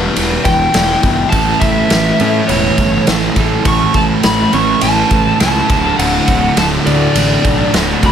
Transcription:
0.00 0.46 E2 medium
0.00 0.73 E2 medium
0.00 0.74 B2 medium
0.00 0.46 E3 medium
0.00 0.76 E3 medium
0.00 0.74 G3 medium
0.00 0.16 B3 medium
0.00 1.03 E4 medium
0.16 0.36 E1 medium
0.16 1.33 B3 medium
0.16 ride medium
0.45 0.65 E1 medium
0.45 2.78 E3 medium
0.45 1.29 G5 medium
0.45 kick medium
0.45 ride medium
0.74 0.94 E1 medium
0.74 1.31 E2 medium
0.74 1.31 B2 medium
0.74 1.33 E3 medium
0.74 1.33 G3 medium
0.74 snare loud
0.74 ride medium
1.03 1.23 G1 medium
1.03 1.91 E4 medium
1.03 kick medium
1.03 ride medium
1.30 1.52 A1 medium
1.30 2.21 A2 medium
1.30 2.20 E3 medium
1.30 1.61 A5 loud
1.30 kick loud
1.30 ride medium
1.34 2.79 A2 medium
1.34 2.19 A3 medium
1.60 1.82 A1 medium
1.60 2.45 E5 medium
1.60 kick medium
1.60 ride medium
1.90 2.11 A1 medium
1.90 2.48 E4 medium
1.90 snare loud
1.90 ride medium
2.19 2.40 A2 medium
2.19 3.06 A2 medium
2.19 3.06 E3 medium
2.19 3.09 A3 medium
2.19 3.07 C#4 medium
2.19 ride medium
2.48 2.69 E1 medium
2.48 3.95 E4 medium
2.48 3.03 C#5 medium
2.48 ride medium
2.78 2.98 G1 medium
2.78 5.11 A3 medium
2.78 kick medium
2.78 ride medium
3.07 3.28 A1 medium
3.07 3.64 A2 medium
3.07 3.65 E3 medium
3.07 3.67 A3 medium
3.07 4.52 C#4 medium
3.07 snare loud
3.07 ride medium
3.36 3.56 A1 medium
3.36 3.64 A2 medium
3.36 3.65 E3 medium
3.36 3.67 A3 medium
3.36 6.87 A4 medium
3.36 kick medium
3.36 ride medium
3.65 3.85 A1 medium
3.65 4.51 A2 medium
3.65 5.12 A2 medium
3.65 4.52 E3 medium
3.65 4.52 A3 medium
3.65 3.97 C#6 medium
3.65 kick loud
3.65 ride medium
3.94 4.14 A1 medium
3.94 4.03 A5 medium
3.94 kick medium
3.94 ride medium
4.23 4.44 A1 medium
4.23 4.82 E4 medium
4.23 4.52 B5 loud
4.23 snare loud
4.23 ride medium
4.53 4.73 A1 medium
4.53 5.39 A2 medium
4.53 5.40 E3 medium
4.53 5.42 A3 medium
4.53 5.40 C#4 medium
4.53 4.81 C#6 medium
4.53 ride medium
4.81 5.02 A1 medium
4.81 5.70 E4 medium
4.81 5.37 A5 medium
4.81 ride medium
5.11 5.31 A1 medium
5.11 6.58 A3 medium
5.11 kick medium
5.11 ride medium
5.40 5.61 C#2 medium
5.40 5.68 A2 medium
5.40 5.68 E3 medium
5.40 5.71 A3 medium
5.40 5.70 C#4 medium
5.40 5.95 A5 medium
5.40 snare loud
5.40 ride medium
5.69 5.90 D1 medium
5.69 6.56 D2 medium
5.69 6.00 D2 medium
5.69 6.56 A2 medium
5.69 6.59 D3 medium
5.69 kick loud
5.69 ride medium
5.98 6.18 D1 medium
5.98 8.12 D2 medium
5.98 6.53 F#5 medium
5.98 ride medium
6.28 6.48 D1 medium
6.28 kick medium
6.28 ride medium
6.57 6.77 D1 medium
6.57 7.46 D2 medium
6.57 7.44 A2 medium
6.57 7.44 D3 medium
6.57 7.16 A3 medium
6.57 6.66 A5 medium
6.57 snare loud
6.57 ride medium
6.86 7.06 D2 medium
6.86 7.74 D3 medium
6.86 7.70 D5 medium
6.86 ride medium
7.15 7.35 A1 medium
7.15 8.12 A3 medium
7.15 ride medium
7.44 7.65 B1 medium
7.44 8.02 D2 medium
7.44 8.12 A2 medium
7.44 8.02 A2 medium
7.44 8.04 D3 medium
7.44 kick medium
7.44 ride medium
7.73 7.93 D1 medium
7.73 8.03 D2 medium
7.73 8.02 A2 medium
7.73 8.12 D3 medium
7.73 8.05 D3 medium
7.73 snare loud
7.73 ride medium
8.02 8.12 D1 medium
8.02 8.12 D2 medium
8.02 8.12 A2 loud
8.02 8.12 D3 medium
8.02 8.12 F#4 medium
8.02 8.12 B5 medium
8.02 kick medium
8.02 ride medium

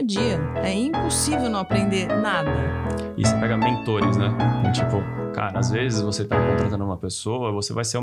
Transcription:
0.16 0.49 E1 medium
0.16 0.49 E2 medium
0.16 0.55 B4 medium
0.55 0.76 G#3 soft
0.55 0.76 B3 soft
0.55 0.76 E4 soft
0.55 0.94 E5 medium
0.93 1.26 E1 medium
0.93 1.26 E2 medium
0.93 1.32 G#5 medium
1.31 1.53 B3 soft
1.31 1.53 D4 soft
1.31 1.53 E4 soft
1.31 1.70 F#5 medium
1.70 2.03 A1 medium
1.70 2.03 A2 medium
1.70 2.09 E5 medium
2.09 2.30 G#3 soft
2.09 2.30 C#4 soft
2.09 2.30 E4 soft
2.09 2.34 D#5 medium
2.34 3.24 C#5 medium
2.46 2.79 E1 medium
2.46 2.79 E2 medium
2.84 3.06 G#3 soft
2.84 3.06 B3 soft
2.84 3.06 E4 soft
3.24 3.56 A1 medium
3.24 3.56 A2 medium
3.24 3.62 E5 medium
3.61 3.83 A3 soft
3.61 3.83 C#4 soft
3.61 3.83 E4 soft
3.61 4.01 A5 medium
4.00 4.33 A#1 medium
4.00 4.33 A#2 medium
4.00 4.22 G3 soft
4.00 4.22 C#4 soft
4.00 4.22 E4 soft
4.00 4.40 C#6 medium
4.39 4.72 B1 medium
4.39 4.72 B2 medium
4.39 4.60 A3 soft
4.39 4.61 C#4 soft
4.39 4.61 D#4 soft
4.39 4.64 G#5 medium
4.65 4.78 F#5 medium
4.77 5.10 E1 medium
4.77 5.10 E2 medium
4.77 5.93 E5 medium
5.16 5.38 G#3 soft
5.16 5.38 B3 soft
5.16 5.38 E4 soft
5.54 5.87 B1 medium
5.54 5.87 B2 soft
5.93 6.15 G#3 soft
5.93 6.15 B3 soft
5.93 6.15 E4 soft
6.32 6.57 E2 medium
6.32 6.57 B2 medium
6.32 6.57 G#3 medium
6.32 6.58 B3 medium
6.32 6.58 E4 medium
6.32 6.58 G#4 medium

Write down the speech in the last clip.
dia. É impossível não aprender nada. E você pega mentores, né? Então, tipo, cara, às vezes você está contratando uma pessoa, você vai ser o